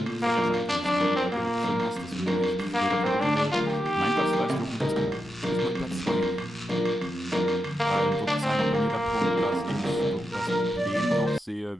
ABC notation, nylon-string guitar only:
X:1
M:4/4
L:1/8
Q:1/4=190
K:Bb
V:1 name="Nylon-string guitar"
z2 [DFB] z3 [DFB] z | z2 [DFB] z3 [DFB] z | z2 [DGB] z3 [DGB] z | z2 [EGB] z3 [EGB] z |
z2 [DFB] z3 [DFB] z | z2 [DFB] z3 [DFB] z | z2 [DGB] z3 [DGB] z | z2 [DFB] z3 [DFB] z |
z2 [DFB] z3 [DFB] z |]